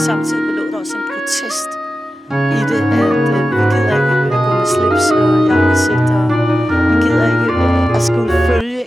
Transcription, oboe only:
Already playing: A#4
0.29 A#4
0.90 A#4
1.10 C#5
1.51 D#5
2.32 C#5
2.62 B4
2.72 C#5
3.02 D#5
3.11 C#5
3.32 C#5
3.52 B4
3.72 C#5
3.91 B4
4.31 D#5
4.91 F5
5.10 D#5
5.49 B4
6.30 D5
6.69 A#4
7.09 A#4
7.49 D5
8.28 C#5

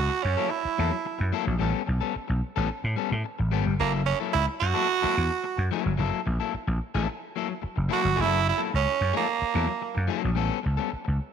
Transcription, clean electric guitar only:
0.09 muted clean electric guitar stroke
0.37 F#3 A#3 E4 A4
0.51 muted clean electric guitar stroke
0.78 F#3 A#3 E4 A4
0.92 muted clean electric guitar stroke
1.05 muted clean electric guitar stroke
1.19 muted clean electric guitar stroke
1.33 F#3 A#3 E4 A4
1.46 muted clean electric guitar stroke
1.59 G3 B3 C#4 A4
1.87 muted clean electric guitar stroke
2.01 G3 B3 C#4 A4
2.15 muted clean electric guitar stroke
2.28 muted clean electric guitar stroke
2.56 G3 B3 C#4 A4
2.69 muted clean electric guitar stroke
2.96 G3 B3 C#4 A4
3.11 muted clean electric guitar stroke
3.24 muted clean electric guitar stroke
3.39 muted clean electric guitar stroke
3.52 G3 B3 C#4 A4
3.65 muted clean electric guitar stroke
3.80 F#3 A#3 E4 A4
4.07 muted clean electric guitar stroke
4.20 F#3 A#3 E4 A4
4.47 muted clean electric guitar stroke
4.74 F#3 A#3 E4 A4
4.88 muted clean electric guitar stroke
5.02 F#3 A#3 E4 A4
5.16 muted clean electric guitar stroke
5.30 muted clean electric guitar stroke
5.44 muted clean electric guitar stroke
5.57 muted clean electric guitar stroke
5.71 F#3 A#3 E4 A4
5.84 muted clean electric guitar stroke
5.98 F#3 A#3 E4 A4
6.26 muted clean electric guitar stroke
6.40 F#3 A#3 E4 A4
6.54 muted clean electric guitar stroke
6.68 muted clean electric guitar stroke
6.94 F#3 A#3 E4 A4
7.08 muted clean electric guitar stroke
7.36 F#3 A#3 E4 A4
7.49 muted clean electric guitar stroke
7.62 muted clean electric guitar stroke
7.76 muted clean electric guitar stroke
7.89 F#3 A#3 E4 A4
8.03 muted clean electric guitar stroke
8.16 F#3 A#3 E4 A4
8.44 muted clean electric guitar stroke
8.58 F#3 A#3 E4 A4
8.72 muted clean electric guitar stroke
8.86 muted clean electric guitar stroke
9.13 F#3 A#3 E4 A4
9.28 muted clean electric guitar stroke
9.54 F#3 A#3 E4 A4
9.68 muted clean electric guitar stroke
9.82 muted clean electric guitar stroke
9.95 muted clean electric guitar stroke
10.08 F#3 A#3 E4 A4
10.22 muted clean electric guitar stroke
10.35 G3 B3 C#4 A4
10.63 muted clean electric guitar stroke
10.77 G3 B3 C#4 A4
10.91 muted clean electric guitar stroke
11.05 muted clean electric guitar stroke

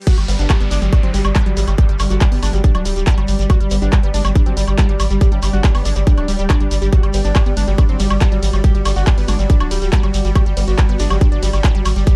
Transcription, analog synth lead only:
0.07 F#4
0.18 G3
0.28 G3
0.39 D4
0.50 G3
0.60 G3
0.71 D4
0.82 G3
0.93 G3
1.03 C4
1.14 G3
1.25 G3
1.46 G3
1.57 G3
1.68 G3
1.78 G4
1.89 G3
2.00 G3
2.10 F#4
2.21 G3
2.32 G3
2.43 D4
2.53 G3
2.64 G3
2.75 D4
2.85 G3
2.96 G3
3.18 G3
3.28 G3
3.39 G3
3.50 F#4
3.60 G3
3.71 G3
3.82 D4
3.93 G3
4.03 G3
4.14 D4
4.25 G3
4.35 G3
4.46 C4
4.57 G3
4.68 G3
4.89 G3
5.00 G3
5.10 G3
5.21 G4
5.32 G3
5.43 G3
5.53 F#4
5.64 G3
5.75 G3
5.85 D4
5.96 G3
6.07 G3
6.18 D4
6.28 G3
6.39 G3
6.60 G3
6.71 G3
6.82 G3
6.93 F#4
7.03 G3
7.14 G3
7.25 D4
7.35 G3
7.46 G3
7.57 D4
7.68 G3
7.78 G3
7.89 C4
8.00 G3
8.10 G3
8.32 G3
8.43 G3
8.53 G3
8.64 G4
8.75 G3
8.85 G3
8.96 F#4
9.07 G3
9.18 G3
9.28 D4
9.39 G3
9.50 G3
9.60 D4
9.71 G3
9.82 G3
10.03 G3
10.14 G3
10.25 G3
10.35 G4
10.46 G3
10.57 G3
10.68 F#4
10.78 G3
10.89 G3
11.00 D4
11.10 G3
11.21 G3
11.32 D4
11.43 G3
11.53 G3
11.75 G3
11.85 G3
11.96 G3
12.07 G4

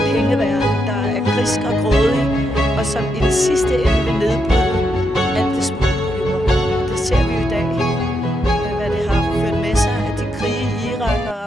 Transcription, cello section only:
0.17 G#2
0.41 G#2
0.61 G#2
1.05 G#2
1.26 G#2
1.49 G#2
1.70 G#2
1.90 C#3
2.12 C#3
2.34 C#3
2.56 C#3
2.77 C#3
2.99 C#3
3.21 C#3
3.65 C#3
3.86 C#3
4.07 C#3
4.29 C#3
4.50 F#2
4.72 F#2
4.93 F#2
5.16 F#2
5.36 F#2
5.58 F#2
5.82 F#2
6.26 F#2
6.47 F#2
6.69 F#2
6.91 F#2
7.13 E2
7.35 E2
7.56 E2
7.79 E2
8.01 E2
8.23 E2
8.45 E2
8.88 E2
9.10 E2
9.32 E2
9.52 E2
9.74 G#2
9.97 G#2
10.18 G#2
10.40 G#2
10.62 G#2
10.84 G#2
11.07 A#2

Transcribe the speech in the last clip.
pengeverden, der er grisk og grådig, og som i den sidste ende vil nedbryde alt det smukke på jorden. Og det ser vi jo i dag, øh, hvad det har ført med seg. at de krige i Irak og